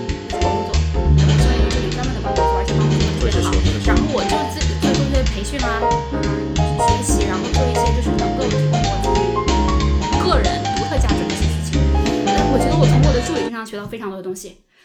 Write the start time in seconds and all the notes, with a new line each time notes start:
Already playing: G3 C4 F4 A4
0.08 G2, ride
0.29 F5, muted upright bass stroke, ride
0.33 F4 A4 D5
0.41 F2 G3 C4 F4 A4 F5 A5, ride
0.45 D5
0.73 D#2, hi-hat pedal, ride
0.94 G3 C4 F4 A4, kick
1.05 D2
1.17 snare
1.27 snare
1.38 C2 F3 A#3 D#4 G4, kick, crash
1.59 kick
1.70 G1, hi-hat pedal, ride
1.91 ride
2.03 A#1, ride
2.25 G4 C5 D#5 G5
2.35 C2 A#4 D#5 G5 A#5, ride
2.68 D2 F3 A#3 D#4 G4, ride
2.79 snare
2.89 snare
3.00 D#2, snare, hi-hat pedal, ride
3.20 kick, ride
3.31 F2 D3 G3 C4 F4, ride
3.52 kick, ride
3.64 G2, snare, hi-hat pedal
3.84 D3 G3 C4 F4, kick, ride
3.96 A2, ride
4.07 snare
4.17 G4 G5, muted upright bass stroke, snare, ride
4.28 F2 A4 D#5 F5 A5, ride
4.61 D#2, hi-hat pedal, ride
4.82 D#3 G#3 C#4 F4, snare, ride
4.93 C#2, hi-hat pedal, ride
5.14 kick, ride
5.26 A#1, ride
5.58 B1 G#5, hi-hat pedal, ride
5.63 G#4 D#5 F5
5.81 A#4 D#5 F5 A#5
5.91 C2, ride
6.11 C#3 G3 C4 D#4
6.23 C#2, ride
6.56 D#2 G#4 D#5 F5 G#5, ride
6.67 C#2
6.77 A#1 A#4 D#5 F5 A#5
6.88 G2, snare, hi-hat pedal, ride
7.08 D#3 G#3 C#4 F4, kick
7.20 F2, ride
7.32 snare
7.43 snare
7.52 D#2 G#5, hi-hat pedal, ride
7.56 G#4 D#5 F5
7.75 A#4 D#5 F5 A#5, ride
7.84 C#2, ride
8.05 D#3 G#3 C#4 F4
8.16 A#1, ride
8.21 F5
8.40 G#4, snare
8.49 G1, ride
8.53 C5
8.72 F5, snare
8.81 G#1 G5, hi-hat pedal, ride
9.03 C4 F4 G4 G#4 A#5, ride
9.14 A#1 G#5, ride
9.36 C6
9.46 C2 D#3 G#3 C#4 F4 A#5, snare, hi-hat pedal, ride
9.68 C#6, kick, ride
9.79 C#2 C6, ride
10.00 A#5, muted upright bass stroke, snare
10.11 F2 D#3 G#3 C#4 F4 G#5, snare, ride
10.33 C5, kick
10.44 G#2 F5, hi-hat pedal, ride
10.65 G5, ride
10.76 G2, ride
10.97 kick
11.08 F2 D#3 G#3 C#4 F4, ride
11.30 snare, ride
11.40 D#2, hi-hat pedal
11.73 C#2 C#3 G3 C4 D#4, ride
11.95 G#4 G#5
12.05 B1 A3 B3 D4 F4, ride
12.26 G4 B4 D5 G5, snare
12.37 A1 A3 B3 D4 F4, ride
12.59 F4 B4 D5 F5
12.69 G1, hi-hat pedal
12.82 snare
12.92 floor tom
13.03 kick, crash
13.34 D4 G4 A4 A#4, closed hi-hat